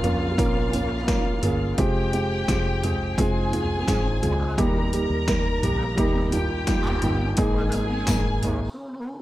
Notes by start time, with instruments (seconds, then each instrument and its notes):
Already playing: upright piano A#2 A#3 C#4 F4 G#4 A#4, violin section F4 F5
0.03 fingered electric bass F2, upright piano A#3 C#4 F4 A#4, closed hi-hat, floor tom
0.38 fingered electric bass A#1, upright piano A#3 C#4 F4 A#4, kick, closed hi-hat
0.72 upright piano A#3 C#4 F4 A#4, closed hi-hat, floor tom
1.07 upright piano A#3 C#4 F4 A#4, kick, snare, closed hi-hat
1.43 fingered electric bass G1, upright piano A#3 C#4 F4 G#4, closed hi-hat, floor tom
1.77 fingered electric bass F1, upright piano G#3 C4 F4 G4, violin section G4 G5, kick, closed hi-hat
2.13 upright piano G#3 C4 F4 G4, closed hi-hat
2.48 fingered electric bass F1, upright piano G#3 C4 F4 G4, kick, snare, closed hi-hat
2.83 upright piano G#3 C4 F4 G#4, closed hi-hat, floor tom
3.17 fingered electric bass F1, upright piano G#3 C4 F4 G#4, violin section G#4 G#5, kick, closed hi-hat
3.53 upright piano G#3 C4 F4 G#4, closed hi-hat, floor tom
3.87 fingered electric bass G#1, upright piano G#3 C4 F4 G#4, kick, snare, closed hi-hat
4.22 fingered electric bass C#2, upright piano G#3 C4 F4 G#4, closed hi-hat, floor tom
4.58 fingered electric bass D#2, upright piano D#3 G3 A#3 D#4 G4, violin section A#4 A#5, kick, closed hi-hat
4.93 upright piano G3 A#3 D#4 G4, closed hi-hat
5.10 fingered electric bass D#2
5.28 upright piano G3 A#3 D#4 A#4, kick, snare, closed hi-hat
5.63 fingered electric bass A#1, upright piano G3 A#3 D#4 G4, closed hi-hat, floor tom
5.97 fingered electric bass D#2, upright piano G3 A#3 D#4 G4, kick, closed hi-hat
6.32 upright piano G3 A#3 D#4 F4, violin section G4 G5, closed hi-hat, floor tom
6.67 upright piano G3 A#3 D#4 F4, kick, snare, closed hi-hat
6.85 floor tom
7.02 fingered electric bass G1, upright piano G3 A#3 D#4 F4, closed hi-hat, floor tom
7.37 fingered electric bass G#1, upright piano G#2 G#3 A#3 D#4 G#4, violin section G#4 G#5, kick, closed hi-hat
7.72 upright piano G#3 A#3 D#4 G#4, closed hi-hat
8.07 fingered electric bass G#1, upright piano G#3 A#3 D#4 A#4, kick, snare, closed hi-hat, tambourine
8.42 upright piano G#3 A#3 D#4 A#4, closed hi-hat, floor tom